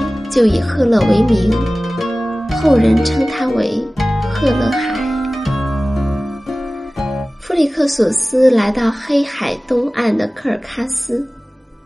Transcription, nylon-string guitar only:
0.00 0.38 C#4 medium
0.00 0.39 D#4 soft
0.00 0.39 F4 soft
0.49 0.89 C#4 medium
0.49 0.89 D#4 soft
0.49 0.90 F4 medium
1.01 1.48 A#3 medium
1.49 1.89 F4 soft
1.49 1.89 A#4 soft
1.49 1.90 C#5 soft
1.97 2.38 F4 medium
1.97 2.38 A#4 soft
1.97 2.38 C#5 medium
2.49 2.97 D#3 medium
2.98 3.38 D#4 soft
2.98 3.38 F#4 soft
2.98 3.38 A#4 medium
3.48 3.88 D#4 medium
3.48 3.88 F#4 soft
3.48 3.88 A#4 medium
3.97 4.45 G#3 medium
4.48 4.87 D#4 soft
4.48 4.88 G#4 soft
4.48 4.88 C5 medium
4.96 5.37 D#4 medium
4.96 5.36 G#4 soft
4.96 5.37 C5 soft
5.46 5.95 C#3 medium
5.96 6.36 C#4 soft
5.96 6.37 D#4 soft
5.96 6.37 F4 medium
6.46 6.87 C#4 medium
6.46 6.88 D#4 soft
6.46 6.88 F4 medium
6.96 7.21 C#3 medium
6.96 7.21 G#3 medium
6.96 7.21 F4 soft
6.96 7.22 C#5 soft
6.96 7.21 D#5 medium
6.96 7.22 G#5 medium

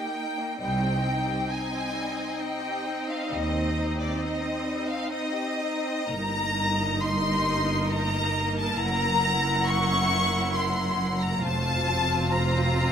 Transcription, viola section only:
0.00 0.59 A#3 medium
0.00 0.59 D#4 medium
0.61 6.06 C4 medium
0.61 6.05 D#4 medium
6.09 11.39 A#3 medium
6.09 8.73 D#4 medium
8.77 11.39 E4 medium
11.44 12.91 C4 medium
11.44 12.91 F4 medium

